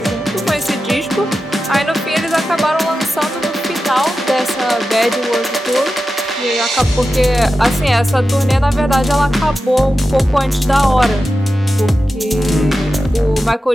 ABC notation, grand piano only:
X:1
M:4/4
L:1/8
Q:1/4=142
K:Gm
V:1 name="Grand piano"
d4 d4 | d4 d4 | d2 d2 d2 d2 | d d d d d d z2 |
z8 | z8 | z8 | z8 |]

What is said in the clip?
junto com esse disco. Aí no fim eles acabaram lançando no final dessa Bad World Tour. E aí acabou porque assim, essa turnê na verdade ela acabou um pouco antes da hora, porque o Michael